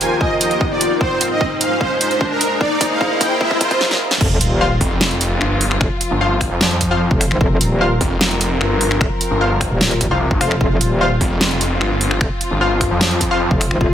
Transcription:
0.00 0.99 D#2 medium
0.00 0.99 D#3 medium
0.00 1.65 D#4 medium
0.00 0.98 G4 medium
0.00 0.99 A#4 medium
0.00 1.65 A#4 medium
0.00 0.14 G#5 medium
0.00 closed hi-hat medium
0.00 riser medium
0.13 1.65 F5 medium
0.21 0.34 D#5 medium
0.21 kick medium
0.41 0.61 D#5 loud
0.41 closed hi-hat medium
0.51 closed hi-hat soft
0.61 kick loud
0.71 0.91 D5 loud
0.81 closed hi-hat medium
1.01 2.59 G#2 medium
1.01 2.59 G#3 medium
1.01 2.59 D#4 medium
1.01 2.93 G#4 loud
1.01 1.21 C5 loud
1.01 2.59 C5 medium
1.01 kick loud
1.08 2.61 D#5 loud
1.21 closed hi-hat medium
1.31 1.51 D#5 medium
1.41 kick loud
1.61 1.74 F5 medium
1.61 closed hi-hat medium
1.81 1.94 C5 medium
1.81 kick loud
2.01 2.21 C5 loud
2.01 closed hi-hat medium
2.11 closed hi-hat soft
2.21 kick loud
2.31 2.51 A#4 medium
2.41 closed hi-hat medium
2.61 3.40 A#2 medium
2.61 4.19 A#3 medium
2.61 3.40 D4 medium
2.61 4.19 C5 medium
2.61 2.81 D5 loud
2.61 kick loud
2.81 kick loud
2.81 closed hi-hat medium
2.91 3.11 F5 loud
3.01 kick loud
3.21 3.34 G5 medium
3.21 kick loud
3.21 closed hi-hat medium
3.41 4.20 C3 medium
3.41 4.20 E4 medium
3.41 3.54 E5 medium
3.41 kick loud
3.51 kick medium
3.61 3.81 C5 loud
3.61 kick loud
3.61 closed hi-hat medium
3.71 kick loud
3.71 closed hi-hat soft
3.81 snare medium
3.91 snare medium
4.11 snare medium
4.21 4.39 F1 loud
4.21 13.93 F3 medium
4.21 13.93 C4 medium
4.21 7.40 F4 medium
4.21 13.93 F4 medium
4.21 kick loud
4.21 crash loud
4.21 sub drop medium
4.41 4.79 D#1 loud
4.41 closed hi-hat medium
4.61 4.68 F4 loud
4.61 4.68 C5 medium
4.61 4.68 F5 loud
4.81 4.99 F1 loud
4.81 kick medium
4.81 open hi-hat medium
5.01 5.39 F1 medium
5.01 snare loud
5.11 closed hi-hat soft
5.21 closed hi-hat medium
5.41 5.79 G1 loud
5.41 finger snap soft
5.61 open hi-hat loud
5.71 finger snap soft
5.81 5.89 F1 loud
5.81 finger snap medium
5.81 kick loud
6.01 closed hi-hat medium
6.11 6.49 G1 loud
6.21 6.89 F4 medium
6.21 6.89 C5 medium
6.21 6.89 F5 loud
6.41 finger snap medium
6.41 kick medium
6.41 open hi-hat medium
6.51 7.09 F2 loud
6.61 snare loud
6.71 closed hi-hat soft
6.81 kick medium
6.81 closed hi-hat medium
6.91 7.02 F4 medium
6.91 7.02 C5 medium
6.91 7.02 F5 loud
7.11 7.29 F1 medium
7.11 kick loud
7.21 finger snap medium
7.21 open hi-hat medium
7.31 7.39 G#1 loud
7.31 finger snap soft
7.41 7.59 F1 loud
7.41 10.60 A#4 medium
7.41 kick loud
7.61 7.99 D#1 loud
7.61 closed hi-hat medium
7.81 7.88 F4 loud
7.81 7.88 C5 medium
7.81 7.88 F5 loud
8.01 8.19 F1 loud
8.01 kick medium
8.01 open hi-hat medium
8.21 8.59 F1 loud
8.21 snare loud
8.31 closed hi-hat soft
8.41 closed hi-hat medium
8.61 8.99 G1 loud
8.61 finger snap medium
8.81 open hi-hat medium
8.91 finger snap soft
9.01 9.09 F1 loud
9.01 finger snap medium
9.01 kick loud
9.21 closed hi-hat medium
9.31 9.69 G1 loud
9.41 10.09 F4 medium
9.41 10.09 C5 medium
9.41 10.09 F5 loud
9.61 finger snap medium
9.61 kick medium
9.61 open hi-hat medium
9.71 10.09 D#1 loud
9.81 snare loud
9.91 closed hi-hat soft
10.01 kick medium
10.01 closed hi-hat medium
10.11 10.29 C2 medium
10.11 10.18 F4 medium
10.11 10.18 C5 medium
10.11 10.18 F5 medium
10.31 10.39 G1 loud
10.31 kick loud
10.41 10.59 F1 medium
10.41 10.52 F4 loud
10.41 10.52 C5 medium
10.41 10.52 F5 loud
10.41 finger snap medium
10.41 open hi-hat medium
10.51 finger snap medium
10.61 10.79 F1 loud
10.61 13.80 F4 medium
10.61 kick loud
10.81 11.19 D#1 loud
10.81 closed hi-hat medium
11.01 11.08 F4 loud
11.01 11.08 C5 medium
11.01 11.08 F5 loud
11.21 11.39 F1 loud
11.21 kick medium
11.21 open hi-hat medium
11.41 11.79 F1 loud
11.41 snare loud
11.51 closed hi-hat soft
11.61 closed hi-hat medium
11.81 12.19 G1 loud
11.81 finger snap medium
12.01 open hi-hat medium
12.11 finger snap medium
12.21 12.29 F1 medium
12.21 finger snap medium
12.21 kick loud
12.41 closed hi-hat medium
12.51 12.89 G1 loud
12.61 13.29 F4 medium
12.61 13.29 C5 medium
12.61 13.29 F5 loud
12.81 finger snap medium
12.81 kick medium
12.81 open hi-hat medium
12.91 13.49 F2 loud
13.01 snare loud
13.11 closed hi-hat soft
13.21 kick medium
13.21 closed hi-hat medium
13.31 13.42 F4 medium
13.31 13.42 C5 medium
13.31 13.42 F5 loud
13.51 13.69 F1 loud
13.51 kick loud
13.61 finger snap medium
13.61 open hi-hat medium
13.71 13.79 G#1 loud
13.71 finger snap medium
13.81 13.93 F1 loud
13.81 13.93 G#4 medium
13.81 kick loud

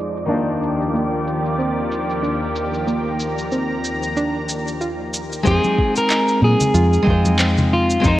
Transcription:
0.00 0.26 F2 medium
0.00 0.26 F3 medium
0.00 0.25 G#3 medium
0.00 0.26 G#3 medium
0.00 0.25 C4 medium
0.00 0.26 D#4 medium
0.00 0.27 F4 medium
0.00 0.28 C5 medium
0.00 5.48 D5 medium
0.00 5.48 D6 medium
0.17 shaker soft
0.26 5.41 D#3 medium
0.26 5.41 A#3 medium
0.26 5.42 D4 medium
0.26 0.49 D4 medium
0.30 5.42 D#2 medium
0.30 5.42 D#3 medium
0.30 5.42 F3 medium
0.30 5.42 A#3 medium
0.30 5.43 D#4 medium
0.30 5.44 F4 medium
0.30 5.42 G4 medium
0.30 5.44 C5 medium
0.30 2.86 D5 medium
0.30 shaker soft
0.63 shaker medium
0.82 shaker soft
0.94 1.25 A#3 medium
0.94 shaker soft
1.27 shaker medium
1.45 shaker soft
1.59 1.88 C4 medium
1.59 shaker soft
1.92 shaker medium
2.10 shaker soft
2.23 2.43 D4 medium
2.23 shaker soft
2.55 shaker medium
2.74 shaker soft
2.87 3.18 A#3 medium
2.87 5.43 A#5 medium
2.87 shaker soft
3.20 shaker medium
3.38 shaker soft
3.52 3.82 C4 medium
3.52 shaker soft
3.85 shaker medium
4.03 shaker soft
4.17 4.36 D4 loud
4.17 shaker soft
4.49 shaker medium
4.67 shaker soft
4.81 5.01 F4 medium
4.81 shaker soft
5.13 shaker medium
5.32 shaker soft
5.43 5.58 F2 medium
5.43 7.02 G#3 medium
5.43 7.03 C4 medium
5.43 5.76 C4 medium
5.43 7.04 D#4 medium
5.43 kick loud
5.43 shaker medium
5.47 7.05 F4 medium
5.47 5.97 G#4 loud
5.47 7.06 C5 loud
5.64 high conga medium
5.64 shaker soft
5.78 kick loud
5.96 6.40 A#4 loud
5.96 shaker medium
6.10 6.40 D#4 medium
6.10 clap medium
6.10 shaker medium
6.28 shaker soft
6.42 6.54 A#2 medium
6.42 7.36 G#4 loud
6.42 high conga medium
6.61 low conga medium
6.61 shaker medium
6.74 6.97 F2 loud
6.74 6.94 F4 loud
6.74 shaker medium
6.94 shaker soft
7.03 7.98 G#3 medium
7.03 7.99 C4 medium
7.03 8.00 D#4 medium
7.07 7.96 F2 medium
7.07 8.01 F4 medium
7.07 8.02 C5 loud
7.07 kick loud
7.25 high conga medium
7.25 shaker medium
7.39 7.70 C4 medium
7.39 clap loud
7.39 shaker medium
7.58 low conga loud
7.58 shaker soft
7.73 8.06 F4 medium
7.90 shaker medium
8.00 8.19 G#3 medium
8.00 8.19 C4 medium
8.00 8.19 D#4 medium
8.04 8.16 F2 medium
8.04 8.19 D#4 medium
8.04 8.19 F4 medium
8.04 8.19 C5 loud
8.04 kick loud
8.04 shaker medium

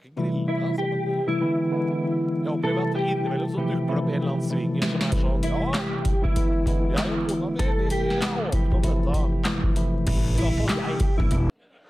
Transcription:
0.16 1.18 C3 medium
0.16 1.18 E3 medium
0.16 1.18 G3 medium
0.16 1.18 A3 medium
0.16 1.19 E4 loud
0.48 0.76 E4 medium
0.78 1.25 G4 medium
1.26 1.39 C3 medium
1.26 1.39 E3 medium
1.26 1.40 G3 medium
1.26 1.40 A3 medium
1.26 1.40 E4 medium
1.26 2.60 E4 medium
1.40 1.69 D3 medium
1.40 1.69 E3 medium
1.40 1.70 G#3 medium
1.40 1.70 B3 medium
1.40 1.70 E4 medium
1.71 2.58 D3 medium
1.71 2.58 E3 medium
1.71 2.59 G#3 medium
1.71 2.59 B3 medium
1.71 2.59 E4 medium
2.63 3.51 C3 medium
2.63 3.51 E3 medium
2.63 3.51 G3 medium
2.63 3.51 A3 medium
2.63 3.51 E4 loud
2.63 2.92 A4 loud
2.95 3.42 G4 medium
3.57 3.86 C3 medium
3.57 3.86 E3 medium
3.57 3.86 F3 medium
3.57 3.86 A3 medium
3.57 3.87 E4 loud
3.88 4.46 C3 medium
3.88 4.46 E3 medium
3.88 4.46 F3 medium
3.88 4.47 A3 medium
3.88 4.47 E4 loud
4.49 4.79 C3 medium
4.49 4.79 E3 medium
4.49 4.79 F3 medium
4.49 4.79 A3 medium
4.49 4.79 E4 medium
4.80 5.10 C3 medium
4.80 5.10 E3 medium
4.80 5.10 F3 medium
4.80 5.10 A3 medium
4.80 5.10 E4 medium
4.80 snare loud
5.01 snare medium
5.11 6.13 C3 medium
5.11 6.13 E3 medium
5.11 6.13 G3 medium
5.11 6.13 A3 medium
5.11 6.13 E4 loud
5.11 kick loud
5.11 closed hi-hat loud
5.43 5.71 E4 medium
5.43 closed hi-hat medium
5.73 6.20 G4 medium
5.73 snare loud
5.73 clap medium
5.73 closed hi-hat medium
6.05 kick medium
6.05 closed hi-hat medium
6.21 6.34 C3 medium
6.21 6.35 E3 medium
6.21 6.35 G3 medium
6.21 6.35 A3 medium
6.21 6.35 E4 loud
6.21 7.55 E4 medium
6.21 kick medium
6.35 6.64 D3 medium
6.35 6.65 E3 medium
6.35 6.65 G#3 medium
6.35 6.65 B3 medium
6.35 6.65 E4 medium
6.35 kick loud
6.35 closed hi-hat medium
6.66 7.53 D3 medium
6.66 7.53 E3 medium
6.66 7.54 G#3 medium
6.66 7.54 B3 medium
6.66 7.54 E4 loud
6.66 kick medium
6.66 closed hi-hat medium
6.98 snare loud
6.98 clap medium
6.98 closed hi-hat medium
7.29 closed hi-hat medium
7.58 8.46 C3 medium
7.58 8.46 E3 medium
7.58 8.46 G3 medium
7.58 8.46 A3 medium
7.58 8.46 E4 loud
7.58 7.87 A4 loud
7.58 kick loud
7.58 closed hi-hat loud
7.90 8.37 G4 medium
7.90 closed hi-hat medium
8.10 snare soft
8.22 snare loud
8.22 clap loud
8.22 closed hi-hat medium
8.52 8.81 C3 medium
8.52 8.81 E3 medium
8.52 8.81 F3 medium
8.52 8.81 A3 medium
8.52 8.82 E4 loud
8.52 kick medium
8.52 closed hi-hat medium
8.72 kick medium
8.83 9.41 C3 medium
8.83 9.41 E3 medium
8.83 9.41 F3 medium
8.83 9.41 A3 medium
8.83 9.42 E4 loud
8.83 kick medium
8.83 closed hi-hat medium
9.13 kick medium
9.13 closed hi-hat medium
9.44 9.73 C3 medium
9.44 9.74 E3 medium
9.44 9.74 F3 medium
9.44 9.74 A3 medium
9.44 9.74 E4 medium
9.44 snare loud
9.44 clap medium
9.44 closed hi-hat medium
9.63 kick medium
9.75 10.05 C3 medium
9.75 10.05 E3 medium
9.75 10.05 F3 medium
9.75 10.05 A3 medium
9.75 10.05 E4 medium
9.75 closed hi-hat medium
10.06 10.51 A1 loud
10.06 11.08 C3 medium
10.06 11.08 E3 medium
10.06 11.08 G3 medium
10.06 11.08 A3 medium
10.06 11.08 E4 loud
10.06 kick loud
10.06 closed hi-hat loud
10.06 crash medium
10.38 10.66 E4 medium
10.38 closed hi-hat medium
10.57 10.67 A1 medium
10.68 11.15 G4 medium
10.68 snare loud
10.68 clap loud
10.68 closed hi-hat medium
11.00 kick medium
11.00 closed hi-hat medium
11.16 11.30 G1 medium
11.16 11.29 C3 medium
11.16 11.29 E3 medium
11.16 11.30 G3 medium
11.16 11.30 A3 medium
11.16 11.50 E4 medium
11.16 11.30 E4 loud
11.16 kick loud
11.30 11.50 E1 medium
11.30 11.50 D3 medium
11.30 11.50 E3 medium
11.30 11.50 G#3 medium
11.30 11.50 B3 medium
11.30 11.50 E4 medium
11.30 kick loud
11.30 closed hi-hat medium

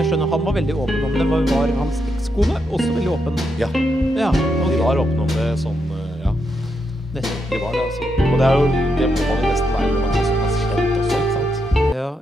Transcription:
0.00 0.46 D#2 medium
0.00 0.50 D#3 soft
0.00 0.81 G3 soft
0.00 0.50 C#4 soft
0.00 0.81 G4 soft
0.00 0.17 A#4 medium
0.50 2.37 G#1 medium
0.50 brush sweep soft
0.88 1.13 G#3 soft
0.88 1.45 G#4 soft
1.14 4.32 G#3 soft
1.14 3.73 C4 soft
1.14 1.49 A#4 soft
1.47 brush sweep soft
1.47 snare soft
1.47 hi-hat pedal soft
1.51 2.78 A#3 soft
1.51 2.78 A#4 medium
2.41 3.97 D#2 medium
2.41 brush sweep soft
2.41 snare soft
2.79 3.67 A#3 soft
2.79 3.67 A#4 soft
3.37 brush sweep soft
3.37 snare soft
3.37 hi-hat pedal soft
3.74 4.31 C4 soft
3.74 4.31 C5 soft
4.01 muted upright bass stroke soft
4.32 6.20 D#2 medium
4.32 8.18 D#3 soft
4.32 8.18 G3 soft
4.32 4.37 C#4 soft
4.32 8.19 F4 soft
4.32 brush sweep soft
4.32 snare soft
4.38 5.92 C#4 soft
4.38 5.92 C#5 medium
5.28 brush sweep soft
5.28 snare soft
5.28 hi-hat pedal soft
6.25 8.15 A#1 medium
6.25 brush sweep soft
7.23 brush sweep soft
7.23 snare soft
7.23 hi-hat pedal soft
7.52 7.73 C5 medium
7.73 7.95 B4 medium
8.02 8.18 A#4 medium
8.18 10.07 F1 medium
8.18 11.92 F3 soft
8.18 9.78 A3 soft
8.18 9.20 D4 soft
8.18 8.48 G4 soft
8.18 11.92 A4 medium
8.18 11.92 F5 soft
8.18 11.92 G5 medium
8.18 11.92 D6 medium
8.18 brush sweep soft
8.25 8.49 A4 medium
8.49 8.82 G4 medium
8.73 8.94 F4 soft
8.97 9.14 D#4 medium
9.16 brush sweep soft
9.16 snare soft
9.16 hi-hat pedal soft
9.21 9.50 D4 soft
9.43 9.64 G4 medium
9.79 11.92 A3 soft
9.79 11.92 D4 soft
9.79 10.14 G4 soft
10.11 11.69 A1 medium
10.11 brush sweep soft
10.11 snare soft
10.15 10.77 G4 medium
10.78 11.08 F4 medium
11.09 11.73 G4 medium
11.09 brush sweep soft
11.09 snare soft
11.09 hi-hat pedal soft
11.71 11.92 C#2 medium
11.76 11.92 A4 medium

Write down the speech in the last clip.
jeg skjønner, han var veldig åpen om det. Men var hans ekskone også veldig åpen? Ja, Ja, ok. de var åpne om det sånn eh, Ja, Nettopp. de var det, altså. Og det, er jo, det må man jo nesten være når man er såpass kjent også, ikke sant? Ja.